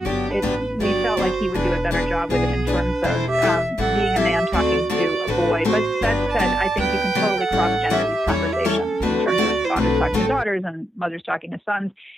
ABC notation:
X:1
M:4/4
L:1/16
Q:"Swing" 1/4=161
K:G
V:1 name="Violin"
G2 B4 z2 d4 c4 | B4 B4 ^G4 B4 | c2 e4 z2 f4 e4 | d4 d4 B4 c4 |
B2 a6 g6 f2- | f4 e4 ^c2 e2 A4 | B2 d4 c2 B4 A2 G2 |]
V:2 name="Clarinet"
B,2 D4 z2 F4 F4 | D4 D4 B,4 D4 | E2 G4 z2 A4 G4 | F4 F4 D4 F4 |
D2 d6 B6 A2- | A4 G4 E2 G2 ^C4 | D2 F4 E2 D4 C2 B,2 |]
V:3 name="Steel-string acoustic guitar"
[D,F,B,DG]2 z2 [D,F,B,DG] z3 [D,F,B,DG]2 z2 [D,F,B,DG] z3 | [E,B,D^G]2 z2 [E,B,DG] z3 [E,B,DG]2 z2 [E,B,DG] z3 | [E,G,CEA]2 z2 [E,G,CEA] z3 [E,G,CEA]2 z2 [E,G,CEA] z3 | [D,A,CFA]2 z2 [D,A,CFA] z3 [D,A,CFA]2 z2 [D,A,CFA] z3 |
[D,F,B,DG]2 z2 [D,F,B,DG] z3 [D,F,B,DG]2 z2 [D,F,B,DG] z3 | [E,G,^CEA]2 z2 [E,G,CEA] z3 [E,G,CEA]2 z2 [E,G,CEA] z3 | [D,A,CFA]2 z2 [D,A,CFA] z3 [D,A,CFA]2 z2 [D,A,CFA] z3 |]
V:4 name="Upright bass" clef=bass
G,,,4 A,,,4 G,,,4 F,,,4 | E,,,8 B,,,8 | E,,,8 A,,,8 | D,,8 A,,,8 |
G,,,8 D,,8 | A,,,8 E,,8 | D,,8 B,,,4 A,,,4 |]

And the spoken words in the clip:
it we felt like he would do a better job with it in terms of um, being a man talking to a boy. But that said, I think you can totally cross gender these conversations in terms of fathers talking to daughters and mothers talking to sons.